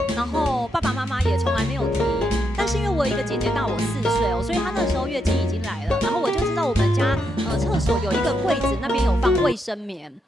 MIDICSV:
0, 0, Header, 1, 7, 480
1, 0, Start_track
1, 0, Key_signature, -6, "minor"
1, 0, Tempo, 370370
1, 590, Time_signature, 4, 2, 24, 8
1, 12350, End_track
2, 0, Start_track
2, 0, Title_t, "Hollow-body jazz guitar"
2, 0, Program_c, 0, 26
2, 1626, Note_on_c, 0, 70, 60
2, 1891, Note_off_c, 0, 70, 0
2, 1899, Note_on_c, 0, 73, 83
2, 1989, Note_off_c, 0, 73, 0
2, 2586, Note_on_c, 0, 58, 63
2, 2594, Note_on_c, 0, 70, 78
2, 2851, Note_off_c, 0, 58, 0
2, 2855, Note_off_c, 0, 70, 0
2, 2868, Note_on_c, 0, 68, 83
2, 2873, Note_on_c, 0, 56, 73
2, 3292, Note_off_c, 0, 68, 0
2, 3295, Note_off_c, 0, 56, 0
2, 3359, Note_on_c, 0, 58, 93
2, 3361, Note_on_c, 0, 70, 87
2, 3935, Note_off_c, 0, 70, 0
2, 3936, Note_off_c, 0, 58, 0
2, 4026, Note_on_c, 0, 56, 58
2, 4030, Note_on_c, 0, 68, 67
2, 4436, Note_off_c, 0, 68, 0
2, 4438, Note_off_c, 0, 56, 0
2, 4482, Note_on_c, 0, 58, 76
2, 4486, Note_on_c, 0, 70, 80
2, 4758, Note_off_c, 0, 70, 0
2, 4759, Note_off_c, 0, 58, 0
2, 4764, Note_on_c, 0, 56, 69
2, 4770, Note_on_c, 0, 68, 72
2, 5200, Note_off_c, 0, 68, 0
2, 5201, Note_off_c, 0, 56, 0
2, 5248, Note_on_c, 0, 70, 112
2, 5261, Note_on_c, 0, 58, 85
2, 5839, Note_off_c, 0, 70, 0
2, 5846, Note_off_c, 0, 58, 0
2, 5921, Note_on_c, 0, 68, 81
2, 5932, Note_on_c, 0, 56, 64
2, 6344, Note_off_c, 0, 68, 0
2, 6349, Note_off_c, 0, 56, 0
2, 7659, Note_on_c, 0, 73, 97
2, 7804, Note_off_c, 0, 73, 0
2, 7818, Note_on_c, 0, 70, 85
2, 8106, Note_off_c, 0, 70, 0
2, 8127, Note_on_c, 0, 67, 92
2, 8278, Note_off_c, 0, 67, 0
2, 8317, Note_on_c, 0, 68, 90
2, 8741, Note_off_c, 0, 68, 0
2, 8801, Note_on_c, 0, 65, 85
2, 9078, Note_off_c, 0, 65, 0
2, 9087, Note_on_c, 0, 61, 81
2, 9238, Note_off_c, 0, 61, 0
2, 9286, Note_on_c, 0, 62, 85
2, 10134, Note_off_c, 0, 62, 0
2, 10223, Note_on_c, 0, 70, 93
2, 10303, Note_off_c, 0, 70, 0
2, 10555, Note_on_c, 0, 71, 103
2, 10977, Note_off_c, 0, 71, 0
2, 11021, Note_on_c, 0, 73, 95
2, 11086, Note_off_c, 0, 73, 0
2, 11192, Note_on_c, 0, 73, 101
2, 11270, Note_off_c, 0, 73, 0
2, 11527, Note_on_c, 0, 70, 100
2, 11989, Note_off_c, 0, 70, 0
2, 11989, Note_on_c, 0, 66, 89
2, 12124, Note_off_c, 0, 66, 0
2, 12153, Note_on_c, 0, 65, 87
2, 12350, Note_off_c, 0, 65, 0
2, 12350, End_track
3, 0, Start_track
3, 0, Title_t, "Grand piano"
3, 0, Program_c, 1, 0
3, 418, Note_on_c, 1, 56, 67
3, 424, Note_on_c, 1, 61, 67
3, 432, Note_on_c, 1, 65, 67
3, 433, Note_on_c, 1, 62, 65
3, 443, Note_on_c, 1, 73, 76
3, 571, Note_off_c, 1, 56, 0
3, 575, Note_off_c, 1, 61, 0
3, 578, Note_off_c, 1, 65, 0
3, 579, Note_off_c, 1, 62, 0
3, 584, Note_off_c, 1, 73, 0
3, 2326, Note_on_c, 1, 56, 80
3, 2332, Note_on_c, 1, 61, 75
3, 2342, Note_on_c, 1, 62, 70
3, 2350, Note_on_c, 1, 65, 66
3, 2354, Note_on_c, 1, 70, 81
3, 2948, Note_off_c, 1, 56, 0
3, 2951, Note_off_c, 1, 61, 0
3, 2956, Note_off_c, 1, 62, 0
3, 2960, Note_off_c, 1, 65, 0
3, 2962, Note_off_c, 1, 70, 0
3, 4258, Note_on_c, 1, 56, 70
3, 4271, Note_on_c, 1, 59, 63
3, 4272, Note_on_c, 1, 63, 59
3, 4277, Note_on_c, 1, 66, 64
3, 4283, Note_on_c, 1, 70, 75
3, 4875, Note_off_c, 1, 56, 0
3, 4881, Note_off_c, 1, 59, 0
3, 4881, Note_off_c, 1, 63, 0
3, 4884, Note_off_c, 1, 66, 0
3, 4887, Note_off_c, 1, 70, 0
3, 6162, Note_on_c, 1, 54, 72
3, 6168, Note_on_c, 1, 61, 63
3, 6178, Note_on_c, 1, 65, 66
3, 6181, Note_on_c, 1, 63, 69
3, 6186, Note_on_c, 1, 70, 75
3, 6787, Note_off_c, 1, 54, 0
3, 6789, Note_off_c, 1, 61, 0
3, 6794, Note_off_c, 1, 65, 0
3, 6796, Note_off_c, 1, 63, 0
3, 6798, Note_off_c, 1, 70, 0
3, 6822, Note_on_c, 1, 61, 65
3, 6823, Note_on_c, 1, 54, 69
3, 6831, Note_on_c, 1, 63, 62
3, 6834, Note_on_c, 1, 65, 58
3, 6844, Note_on_c, 1, 70, 70
3, 7106, Note_off_c, 1, 54, 0
3, 7106, Note_off_c, 1, 61, 0
3, 7110, Note_off_c, 1, 63, 0
3, 7112, Note_off_c, 1, 65, 0
3, 7117, Note_off_c, 1, 70, 0
3, 9036, Note_on_c, 1, 56, 68
3, 9042, Note_on_c, 1, 61, 65
3, 9050, Note_on_c, 1, 62, 66
3, 9053, Note_on_c, 1, 65, 65
3, 9064, Note_on_c, 1, 70, 77
3, 9201, Note_off_c, 1, 56, 0
3, 9204, Note_off_c, 1, 61, 0
3, 9208, Note_off_c, 1, 62, 0
3, 9209, Note_off_c, 1, 65, 0
3, 9215, Note_off_c, 1, 70, 0
3, 9710, Note_on_c, 1, 56, 65
3, 9710, Note_on_c, 1, 61, 58
3, 9710, Note_on_c, 1, 62, 62
3, 9721, Note_on_c, 1, 65, 61
3, 9724, Note_on_c, 1, 70, 73
3, 9990, Note_off_c, 1, 56, 0
3, 9990, Note_off_c, 1, 61, 0
3, 9990, Note_off_c, 1, 62, 0
3, 9996, Note_off_c, 1, 65, 0
3, 9997, Note_off_c, 1, 70, 0
3, 10656, Note_on_c, 1, 61, 49
3, 10658, Note_on_c, 1, 54, 50
3, 10665, Note_on_c, 1, 63, 54
3, 10677, Note_on_c, 1, 65, 46
3, 10679, Note_on_c, 1, 70, 61
3, 10944, Note_off_c, 1, 61, 0
3, 10945, Note_off_c, 1, 54, 0
3, 10948, Note_off_c, 1, 63, 0
3, 10954, Note_off_c, 1, 65, 0
3, 10955, Note_off_c, 1, 70, 0
3, 12350, End_track
4, 0, Start_track
4, 0, Title_t, "Trombone"
4, 0, Program_c, 2, 57
4, 10197, Note_on_c, 2, 58, 86
4, 10336, Note_off_c, 2, 58, 0
4, 10498, Note_on_c, 2, 59, 80
4, 10946, Note_off_c, 2, 59, 0
4, 10982, Note_on_c, 2, 61, 79
4, 11058, Note_off_c, 2, 61, 0
4, 11144, Note_on_c, 2, 61, 89
4, 11286, Note_off_c, 2, 61, 0
4, 11460, Note_on_c, 2, 58, 81
4, 11908, Note_off_c, 2, 58, 0
4, 11945, Note_on_c, 2, 54, 70
4, 12101, Note_off_c, 2, 54, 0
4, 12118, Note_on_c, 2, 53, 82
4, 12350, Note_off_c, 2, 53, 0
4, 12350, End_track
5, 0, Start_track
5, 0, Title_t, "Upright bass"
5, 0, Program_c, 3, 32
5, 104, Note_on_c, 3, 39, 95
5, 572, Note_off_c, 3, 39, 0
5, 587, Note_on_c, 3, 46, 89
5, 878, Note_off_c, 3, 46, 0
5, 1058, Note_on_c, 3, 44, 86
5, 1529, Note_off_c, 3, 44, 0
5, 1542, Note_on_c, 3, 41, 86
5, 2002, Note_off_c, 3, 41, 0
5, 2010, Note_on_c, 3, 37, 90
5, 2485, Note_off_c, 3, 37, 0
5, 2499, Note_on_c, 3, 38, 88
5, 2660, Note_off_c, 3, 38, 0
5, 2660, Note_on_c, 3, 34, 54
5, 2813, Note_off_c, 3, 34, 0
5, 2820, Note_on_c, 3, 32, 58
5, 2973, Note_off_c, 3, 32, 0
5, 2985, Note_on_c, 3, 35, 91
5, 3453, Note_off_c, 3, 35, 0
5, 3468, Note_on_c, 3, 37, 83
5, 3931, Note_off_c, 3, 37, 0
5, 3939, Note_on_c, 3, 34, 92
5, 4399, Note_off_c, 3, 34, 0
5, 4407, Note_on_c, 3, 32, 88
5, 4883, Note_off_c, 3, 32, 0
5, 4893, Note_on_c, 3, 33, 92
5, 5367, Note_off_c, 3, 33, 0
5, 5381, Note_on_c, 3, 34, 84
5, 5851, Note_off_c, 3, 34, 0
5, 5861, Note_on_c, 3, 35, 89
5, 6331, Note_off_c, 3, 35, 0
5, 6337, Note_on_c, 3, 39, 91
5, 6633, Note_off_c, 3, 39, 0
5, 6804, Note_on_c, 3, 41, 96
5, 7282, Note_off_c, 3, 41, 0
5, 7290, Note_on_c, 3, 44, 86
5, 7765, Note_off_c, 3, 44, 0
5, 7788, Note_on_c, 3, 47, 97
5, 8254, Note_off_c, 3, 47, 0
5, 8270, Note_on_c, 3, 46, 86
5, 8735, Note_off_c, 3, 46, 0
5, 8752, Note_on_c, 3, 44, 97
5, 9217, Note_off_c, 3, 44, 0
5, 9223, Note_on_c, 3, 41, 85
5, 9682, Note_off_c, 3, 41, 0
5, 9690, Note_on_c, 3, 37, 95
5, 10166, Note_off_c, 3, 37, 0
5, 10184, Note_on_c, 3, 39, 83
5, 10653, Note_off_c, 3, 39, 0
5, 10661, Note_on_c, 3, 32, 83
5, 11131, Note_off_c, 3, 32, 0
5, 11144, Note_on_c, 3, 34, 82
5, 11437, Note_off_c, 3, 34, 0
5, 11635, Note_on_c, 3, 35, 95
5, 12100, Note_off_c, 3, 35, 0
5, 12120, Note_on_c, 3, 30, 90
5, 12350, Note_off_c, 3, 30, 0
5, 12350, End_track
6, 0, Start_track
6, 0, Title_t, "Muted upright bass strokes"
6, 893, Note_on_c, 9, 29, 35
6, 1022, Note_off_c, 9, 29, 0
6, 6645, Note_on_c, 9, 29, 37
6, 6774, Note_off_c, 9, 29, 0
6, 11467, Note_on_c, 9, 29, 38
6, 11596, Note_off_c, 9, 29, 0
6, 12350, End_track
7, 0, Start_track
7, 0, Title_t, "Drums"
7, 110, Note_on_c, 9, 44, 57
7, 110, Note_on_c, 9, 51, 75
7, 111, Note_on_c, 9, 38, 68
7, 239, Note_off_c, 9, 44, 0
7, 239, Note_off_c, 9, 51, 0
7, 240, Note_off_c, 9, 38, 0
7, 425, Note_on_c, 9, 38, 37
7, 555, Note_off_c, 9, 38, 0
7, 593, Note_on_c, 9, 51, 68
7, 722, Note_off_c, 9, 51, 0
7, 1076, Note_on_c, 9, 44, 65
7, 1076, Note_on_c, 9, 51, 71
7, 1078, Note_on_c, 9, 38, 78
7, 1206, Note_off_c, 9, 44, 0
7, 1206, Note_off_c, 9, 51, 0
7, 1207, Note_off_c, 9, 38, 0
7, 1389, Note_on_c, 9, 51, 50
7, 1519, Note_off_c, 9, 51, 0
7, 1563, Note_on_c, 9, 51, 71
7, 1692, Note_off_c, 9, 51, 0
7, 2046, Note_on_c, 9, 44, 66
7, 2046, Note_on_c, 9, 51, 75
7, 2047, Note_on_c, 9, 38, 74
7, 2175, Note_off_c, 9, 44, 0
7, 2175, Note_off_c, 9, 51, 0
7, 2177, Note_off_c, 9, 38, 0
7, 2520, Note_on_c, 9, 51, 75
7, 2650, Note_off_c, 9, 51, 0
7, 2992, Note_on_c, 9, 44, 61
7, 2992, Note_on_c, 9, 51, 71
7, 2994, Note_on_c, 9, 38, 72
7, 3122, Note_off_c, 9, 44, 0
7, 3122, Note_off_c, 9, 51, 0
7, 3123, Note_off_c, 9, 38, 0
7, 3300, Note_on_c, 9, 51, 47
7, 3429, Note_off_c, 9, 51, 0
7, 3467, Note_on_c, 9, 51, 72
7, 3597, Note_off_c, 9, 51, 0
7, 3945, Note_on_c, 9, 44, 60
7, 3945, Note_on_c, 9, 51, 69
7, 3946, Note_on_c, 9, 38, 75
7, 4075, Note_off_c, 9, 44, 0
7, 4075, Note_off_c, 9, 51, 0
7, 4076, Note_off_c, 9, 38, 0
7, 4419, Note_on_c, 9, 51, 72
7, 4549, Note_off_c, 9, 51, 0
7, 4905, Note_on_c, 9, 44, 51
7, 4905, Note_on_c, 9, 51, 77
7, 4907, Note_on_c, 9, 38, 77
7, 5035, Note_off_c, 9, 44, 0
7, 5035, Note_off_c, 9, 51, 0
7, 5036, Note_off_c, 9, 38, 0
7, 5219, Note_on_c, 9, 51, 48
7, 5349, Note_off_c, 9, 51, 0
7, 5383, Note_on_c, 9, 51, 67
7, 5384, Note_on_c, 9, 38, 37
7, 5512, Note_off_c, 9, 51, 0
7, 5514, Note_off_c, 9, 38, 0
7, 5694, Note_on_c, 9, 36, 60
7, 5823, Note_off_c, 9, 36, 0
7, 5870, Note_on_c, 9, 44, 55
7, 5870, Note_on_c, 9, 51, 68
7, 5871, Note_on_c, 9, 38, 78
7, 5999, Note_off_c, 9, 44, 0
7, 5999, Note_off_c, 9, 51, 0
7, 6000, Note_off_c, 9, 38, 0
7, 6174, Note_on_c, 9, 51, 54
7, 6175, Note_on_c, 9, 38, 65
7, 6303, Note_off_c, 9, 51, 0
7, 6305, Note_off_c, 9, 38, 0
7, 6343, Note_on_c, 9, 51, 70
7, 6472, Note_off_c, 9, 51, 0
7, 6822, Note_on_c, 9, 44, 58
7, 6822, Note_on_c, 9, 51, 74
7, 6823, Note_on_c, 9, 38, 74
7, 6951, Note_off_c, 9, 44, 0
7, 6951, Note_off_c, 9, 51, 0
7, 6952, Note_off_c, 9, 38, 0
7, 7305, Note_on_c, 9, 51, 71
7, 7306, Note_on_c, 9, 38, 39
7, 7434, Note_off_c, 9, 51, 0
7, 7436, Note_off_c, 9, 38, 0
7, 7615, Note_on_c, 9, 36, 65
7, 7745, Note_off_c, 9, 36, 0
7, 7787, Note_on_c, 9, 44, 66
7, 7787, Note_on_c, 9, 51, 76
7, 7788, Note_on_c, 9, 38, 73
7, 7916, Note_off_c, 9, 44, 0
7, 7916, Note_off_c, 9, 51, 0
7, 7918, Note_off_c, 9, 38, 0
7, 8103, Note_on_c, 9, 51, 55
7, 8232, Note_off_c, 9, 51, 0
7, 8269, Note_on_c, 9, 51, 71
7, 8398, Note_off_c, 9, 51, 0
7, 8588, Note_on_c, 9, 51, 49
7, 8718, Note_off_c, 9, 51, 0
7, 8756, Note_on_c, 9, 44, 59
7, 8756, Note_on_c, 9, 51, 70
7, 8757, Note_on_c, 9, 38, 77
7, 8886, Note_off_c, 9, 44, 0
7, 8886, Note_off_c, 9, 51, 0
7, 8887, Note_off_c, 9, 38, 0
7, 9063, Note_on_c, 9, 51, 52
7, 9192, Note_off_c, 9, 51, 0
7, 9239, Note_on_c, 9, 47, 54
7, 9368, Note_off_c, 9, 47, 0
7, 9406, Note_on_c, 9, 47, 60
7, 9535, Note_off_c, 9, 47, 0
7, 9550, Note_on_c, 9, 38, 87
7, 9680, Note_off_c, 9, 38, 0
7, 9710, Note_on_c, 9, 44, 66
7, 9711, Note_on_c, 9, 43, 74
7, 9839, Note_off_c, 9, 44, 0
7, 9841, Note_off_c, 9, 43, 0
7, 9867, Note_on_c, 9, 43, 74
7, 9997, Note_off_c, 9, 43, 0
7, 10027, Note_on_c, 9, 47, 100
7, 10157, Note_off_c, 9, 47, 0
7, 10188, Note_on_c, 9, 49, 74
7, 10191, Note_on_c, 9, 36, 74
7, 10317, Note_off_c, 9, 49, 0
7, 10321, Note_off_c, 9, 36, 0
7, 10503, Note_on_c, 9, 51, 62
7, 10505, Note_on_c, 9, 38, 73
7, 10633, Note_off_c, 9, 51, 0
7, 10634, Note_off_c, 9, 38, 0
7, 10674, Note_on_c, 9, 44, 56
7, 10803, Note_off_c, 9, 44, 0
7, 10840, Note_on_c, 9, 38, 26
7, 10969, Note_off_c, 9, 38, 0
7, 10994, Note_on_c, 9, 51, 51
7, 10996, Note_on_c, 9, 38, 44
7, 11123, Note_off_c, 9, 51, 0
7, 11126, Note_off_c, 9, 38, 0
7, 11157, Note_on_c, 9, 51, 54
7, 11287, Note_off_c, 9, 51, 0
7, 11637, Note_on_c, 9, 44, 65
7, 11637, Note_on_c, 9, 51, 69
7, 11766, Note_off_c, 9, 44, 0
7, 11766, Note_off_c, 9, 51, 0
7, 11953, Note_on_c, 9, 51, 49
7, 12082, Note_off_c, 9, 51, 0
7, 12118, Note_on_c, 9, 51, 65
7, 12248, Note_off_c, 9, 51, 0
7, 12350, End_track
0, 0, End_of_file